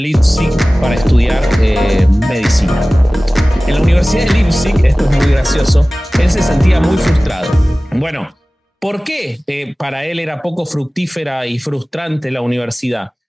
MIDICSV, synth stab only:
0, 0, Header, 1, 2, 480
1, 0, Start_track
1, 0, Key_signature, -6, "minor"
1, 0, Tempo, 461538
1, 149, Time_signature, 4, 2, 24, 8
1, 10650, End_track
2, 0, Start_track
2, 0, Title_t, "Synth stab"
2, 0, Program_c, 0, 62
2, 389, Note_on_c, 0, 58, 90
2, 389, Note_on_c, 0, 70, 82
2, 389, Note_on_c, 0, 75, 101
2, 390, Note_on_c, 0, 63, 84
2, 845, Note_off_c, 0, 58, 0
2, 845, Note_off_c, 0, 63, 0
2, 845, Note_off_c, 0, 70, 0
2, 845, Note_off_c, 0, 75, 0
2, 869, Note_on_c, 0, 58, 82
2, 869, Note_on_c, 0, 63, 77
2, 869, Note_on_c, 0, 70, 78
2, 869, Note_on_c, 0, 75, 90
2, 969, Note_off_c, 0, 58, 0
2, 969, Note_off_c, 0, 63, 0
2, 969, Note_off_c, 0, 70, 0
2, 969, Note_off_c, 0, 75, 0
2, 1487, Note_on_c, 0, 58, 89
2, 1487, Note_on_c, 0, 63, 85
2, 1487, Note_on_c, 0, 70, 81
2, 1487, Note_on_c, 0, 77, 98
2, 1611, Note_off_c, 0, 58, 0
2, 1611, Note_off_c, 0, 63, 0
2, 1611, Note_off_c, 0, 70, 0
2, 1611, Note_off_c, 0, 77, 0
2, 1829, Note_on_c, 0, 63, 87
2, 1829, Note_on_c, 0, 70, 88
2, 1830, Note_on_c, 0, 58, 96
2, 1830, Note_on_c, 0, 73, 106
2, 1929, Note_off_c, 0, 58, 0
2, 1929, Note_off_c, 0, 63, 0
2, 1929, Note_off_c, 0, 70, 0
2, 1929, Note_off_c, 0, 73, 0
2, 2309, Note_on_c, 0, 58, 101
2, 2309, Note_on_c, 0, 63, 89
2, 2309, Note_on_c, 0, 70, 90
2, 2309, Note_on_c, 0, 75, 108
2, 2409, Note_off_c, 0, 58, 0
2, 2409, Note_off_c, 0, 63, 0
2, 2409, Note_off_c, 0, 70, 0
2, 2409, Note_off_c, 0, 75, 0
2, 2789, Note_on_c, 0, 58, 93
2, 2789, Note_on_c, 0, 63, 82
2, 2789, Note_on_c, 0, 70, 82
2, 2789, Note_on_c, 0, 75, 98
2, 2943, Note_off_c, 0, 58, 0
2, 2943, Note_off_c, 0, 63, 0
2, 2943, Note_off_c, 0, 70, 0
2, 2943, Note_off_c, 0, 75, 0
2, 3509, Note_on_c, 0, 58, 93
2, 3509, Note_on_c, 0, 63, 84
2, 3509, Note_on_c, 0, 75, 102
2, 3510, Note_on_c, 0, 70, 83
2, 3609, Note_off_c, 0, 58, 0
2, 3609, Note_off_c, 0, 63, 0
2, 3609, Note_off_c, 0, 70, 0
2, 3609, Note_off_c, 0, 75, 0
2, 3648, Note_on_c, 0, 58, 83
2, 3648, Note_on_c, 0, 63, 77
2, 3648, Note_on_c, 0, 70, 77
2, 3648, Note_on_c, 0, 75, 89
2, 4205, Note_off_c, 0, 58, 0
2, 4205, Note_off_c, 0, 63, 0
2, 4205, Note_off_c, 0, 70, 0
2, 4205, Note_off_c, 0, 75, 0
2, 4228, Note_on_c, 0, 63, 82
2, 4229, Note_on_c, 0, 58, 93
2, 4229, Note_on_c, 0, 70, 85
2, 4229, Note_on_c, 0, 75, 102
2, 4684, Note_off_c, 0, 58, 0
2, 4684, Note_off_c, 0, 63, 0
2, 4684, Note_off_c, 0, 70, 0
2, 4684, Note_off_c, 0, 75, 0
2, 4709, Note_on_c, 0, 58, 88
2, 4709, Note_on_c, 0, 63, 77
2, 4709, Note_on_c, 0, 70, 80
2, 4709, Note_on_c, 0, 75, 93
2, 4809, Note_off_c, 0, 58, 0
2, 4809, Note_off_c, 0, 63, 0
2, 4809, Note_off_c, 0, 70, 0
2, 4809, Note_off_c, 0, 75, 0
2, 5327, Note_on_c, 0, 58, 92
2, 5327, Note_on_c, 0, 63, 83
2, 5327, Note_on_c, 0, 70, 82
2, 5327, Note_on_c, 0, 77, 101
2, 5451, Note_off_c, 0, 58, 0
2, 5451, Note_off_c, 0, 63, 0
2, 5451, Note_off_c, 0, 70, 0
2, 5451, Note_off_c, 0, 77, 0
2, 5669, Note_on_c, 0, 58, 95
2, 5669, Note_on_c, 0, 70, 86
2, 5669, Note_on_c, 0, 73, 104
2, 5670, Note_on_c, 0, 63, 92
2, 5769, Note_off_c, 0, 58, 0
2, 5769, Note_off_c, 0, 63, 0
2, 5769, Note_off_c, 0, 70, 0
2, 5769, Note_off_c, 0, 73, 0
2, 6149, Note_on_c, 0, 58, 97
2, 6149, Note_on_c, 0, 63, 91
2, 6149, Note_on_c, 0, 70, 87
2, 6149, Note_on_c, 0, 75, 109
2, 6249, Note_off_c, 0, 58, 0
2, 6249, Note_off_c, 0, 63, 0
2, 6249, Note_off_c, 0, 70, 0
2, 6249, Note_off_c, 0, 75, 0
2, 6629, Note_on_c, 0, 58, 89
2, 6629, Note_on_c, 0, 63, 83
2, 6629, Note_on_c, 0, 70, 83
2, 6629, Note_on_c, 0, 75, 101
2, 6783, Note_off_c, 0, 58, 0
2, 6783, Note_off_c, 0, 63, 0
2, 6783, Note_off_c, 0, 70, 0
2, 6783, Note_off_c, 0, 75, 0
2, 7247, Note_on_c, 0, 58, 87
2, 7247, Note_on_c, 0, 63, 80
2, 7247, Note_on_c, 0, 70, 79
2, 7247, Note_on_c, 0, 75, 96
2, 7371, Note_off_c, 0, 58, 0
2, 7371, Note_off_c, 0, 63, 0
2, 7371, Note_off_c, 0, 70, 0
2, 7371, Note_off_c, 0, 75, 0
2, 7728, Note_on_c, 0, 58, 93
2, 7728, Note_on_c, 0, 63, 85
2, 7728, Note_on_c, 0, 70, 85
2, 7728, Note_on_c, 0, 75, 104
2, 7817, Note_off_c, 0, 58, 0
2, 7817, Note_off_c, 0, 63, 0
2, 7817, Note_off_c, 0, 70, 0
2, 7817, Note_off_c, 0, 75, 0
2, 7830, Note_on_c, 0, 63, 77
2, 7830, Note_on_c, 0, 70, 80
2, 7830, Note_on_c, 0, 75, 96
2, 7831, Note_on_c, 0, 58, 85
2, 8015, Note_off_c, 0, 58, 0
2, 8015, Note_off_c, 0, 63, 0
2, 8015, Note_off_c, 0, 70, 0
2, 8015, Note_off_c, 0, 75, 0
2, 10650, End_track
0, 0, End_of_file